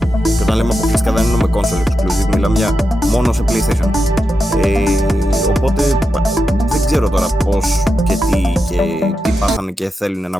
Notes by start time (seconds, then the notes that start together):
Already playing: A2 E3 A4 E5 G5
0.02 kick
0.14 A3
0.25 A1 E4, open hi-hat
0.37 A1
0.48 A3, kick
0.60 A1 G3
0.71 A3, open hi-hat
0.83 A1 E4, open hi-hat
0.94 A3, kick
1.06 C4
1.17 A1 A3, open hi-hat
1.29 A1
1.41 A3, kick
1.53 A1
1.64 A3, open hi-hat
1.76 A1
1.87 G4, kick, closed hi-hat
1.99 G3, closed hi-hat
2.04 A5
2.10 G1 D4 D5, open hi-hat
2.22 G1, closed hi-hat
2.33 A3, kick, closed hi-hat
2.45 G1 F3, closed hi-hat
2.56 A3, open hi-hat
2.68 G1 E4, closed hi-hat
2.79 G3, kick, closed hi-hat
2.91 A#3, closed hi-hat
3.02 G1 D4, open hi-hat
3.14 G1, closed hi-hat
3.25 kick, closed hi-hat
3.37 G1, closed hi-hat
3.48 A3, open hi-hat
3.60 G1, closed hi-hat
3.71 kick, closed hi-hat
3.83 G3, closed hi-hat
3.94 G1 D4, open hi-hat
4.06 G1, closed hi-hat
4.17 A3, kick, closed hi-hat
4.29 G1 F3, closed hi-hat
4.40 A3, open hi-hat
4.52 G1 E4, closed hi-hat
4.63 G3, kick, closed hi-hat
4.75 A#3, closed hi-hat
4.87 G1 D4, open hi-hat
4.98 G1, closed hi-hat
5.10 kick, closed hi-hat
5.22 G1, closed hi-hat
5.33 A3, open hi-hat
5.45 G1, closed hi-hat
5.56 kick, closed hi-hat
5.68 G3, closed hi-hat
5.79 G1 D4, open hi-hat
5.91 G1, closed hi-hat
6.02 A3, kick, closed hi-hat
6.14 G1 F3, closed hi-hat
6.25 A3, open hi-hat
6.37 G1 E4, closed hi-hat
6.48 G3, kick, closed hi-hat
6.60 A#3, closed hi-hat
6.71 G1 D4, open hi-hat
6.83 G1, closed hi-hat
6.94 kick, closed hi-hat
7.06 G1, closed hi-hat
7.17 A3, open hi-hat
7.29 G1, closed hi-hat
7.41 kick, closed hi-hat
7.52 G3, closed hi-hat
7.63 G1 D4, open hi-hat
7.75 G1, closed hi-hat
7.87 A3, kick, closed hi-hat
7.98 G1 F3, closed hi-hat
8.10 A3, open hi-hat
8.22 G1 E4, open hi-hat
8.33 G3, kick, closed hi-hat
8.45 A#3, closed hi-hat
8.56 G1 F3, kick, open hi-hat
8.68 G1, closed hi-hat
8.79 G3
9.02 G3
9.25 A3 A4, kick, closed hi-hat, tambourine, crash, impact
9.37 closed hi-hat
9.41 E5
9.48 A1 A3 C4 E4 A4, open hi-hat, mid tom, tambourine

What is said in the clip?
Και όταν λέμε αποκλειστικά δεν εννοούμε console exclusive, μιλάμε για μόνο σε PlayStation. Ε, οπότε πα- δεν ξέρω τώρα πώς και τι, και τι πάθανε και θέλουν να